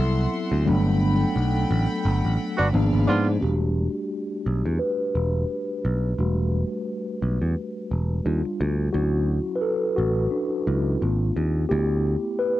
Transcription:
Already playing: picked electric bass C2, tine electric piano F#3 B3 C4 E4, string section A4 E5 F#5 C6
0.52 picked electric bass D2
0.65 picked electric bass G1, tine electric piano F#3 A3 B3 D4, string section A4 F#5 G5 B5
1.36 picked electric bass B1
1.71 picked electric bass A1
2.05 picked electric bass G1
2.25 picked electric bass A1
2.57 picked electric bass G1, horn section B3 D4 F#4
2.73 picked electric bass G#1, tine electric piano F3 A#3 B3 D4, string section G#4 D5 F5
2.93 picked electric bass G#1
3.07 picked electric bass G#2, horn section B3 D4 F4
3.41 picked electric bass E1, tine electric piano G3 A3 D4 F#4 G4
4.46 picked electric bass B1
4.66 picked electric bass E2
4.79 tine electric piano B4
5.15 picked electric bass E1
5.85 picked electric bass B1
6.18 picked electric bass E1, tine electric piano G3 A3 D4 F#4
7.22 picked electric bass B1
7.42 picked electric bass E2
7.91 picked electric bass E1
8.24 picked electric bass D#2, tine electric piano G3 D4 F4
8.45 muted picked electric bass stroke
8.60 picked electric bass D2
8.93 picked electric bass D2, tine electric piano F#3 C#4 E4 F#4
9.56 tine electric piano B4
9.62 tine electric piano A4
9.96 picked electric bass A1, tine electric piano F#4
10.31 tine electric piano D4
10.66 picked electric bass C#2, tine electric piano F#3 C#4 E4
11.01 picked electric bass G#1, tine electric piano A#3 C4 F4
11.36 picked electric bass D#2
11.69 picked electric bass D2, tine electric piano A3 B3 E4 G4
12.39 tine electric piano B4

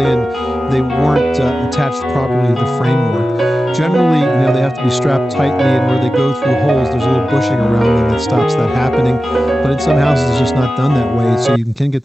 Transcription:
Already playing: bass clarinet D#2, clean electric guitar A#3 F#4
0.05 upright piano A#4
0.34 bass clarinet D#2, clean electric guitar B3 G#4
0.90 bass clarinet D#2, clean electric guitar A#3 F#4
1.16 bass clarinet E2, clean electric guitar E4 B4, upright piano B4
1.45 clean electric guitar C#4 A#4
1.73 clean electric guitar B3 G#4
2.01 bass clarinet E2, clean electric guitar B3 F#4
2.28 bass clarinet B2
2.56 bass clarinet C#3, clean electric guitar B3 G#4
2.84 bass clarinet D#3, clean electric guitar E4 B4
3.12 bass clarinet A#2
3.39 bass clarinet B2, clean electric guitar D#4 B4, upright piano C#5
3.67 clean electric guitar C#4 A#4
3.82 bass clarinet D#3
3.94 clean electric guitar B3 G#4, bass clarinet B3, upright piano B4
4.21 bass clarinet B2, clean electric guitar A#3 F#4, upright piano C#5
4.47 upright piano D#5
4.78 bass clarinet B2, clean electric guitar B3 G#4
5.34 bass clarinet F#2, clean electric guitar A#3 F#4
5.59 bass clarinet G#2, clean electric guitar D#4 B4, upright piano C#5
5.89 clean electric guitar C#4 A#4
6.14 clean electric guitar B3 G#4, upright piano B4
6.42 bass clarinet G#2, clean electric guitar A#3 F#4, upright piano C#5
6.69 upright piano D#5
6.74 bass clarinet D#2
7.00 bass clarinet F#2, clean electric guitar B3 G#4
7.28 bass clarinet G#2, clean electric guitar D#4 B4
7.57 bass clarinet C#2
7.81 bass clarinet D#2, upright piano A#4, clean electric guitar B4
7.85 clean electric guitar D#4
8.12 clean electric guitar C#4 A#4
8.26 bass clarinet G#2
8.37 bass clarinet D#3, clean electric guitar D#4 G#4, upright piano G#4
8.67 bass clarinet D#2, clean electric guitar A#3 F#4
8.93 upright piano A#4
9.24 bass clarinet D#2, clean electric guitar B3 G#4
9.35 upright piano B4
9.48 upright piano C#5
9.78 bass clarinet D#2, clean electric guitar A#3 F#4
9.90 upright piano D#5
10.05 bass clarinet E2, clean electric guitar E4 B4, upright piano E5
10.35 clean electric guitar C#4 A#4
10.62 clean electric guitar B3 G#4
10.90 bass clarinet E2, clean electric guitar A#3 F#4
11.18 bass clarinet B2
11.45 bass clarinet C#3, clean electric guitar B3 G#4, upright piano C#5

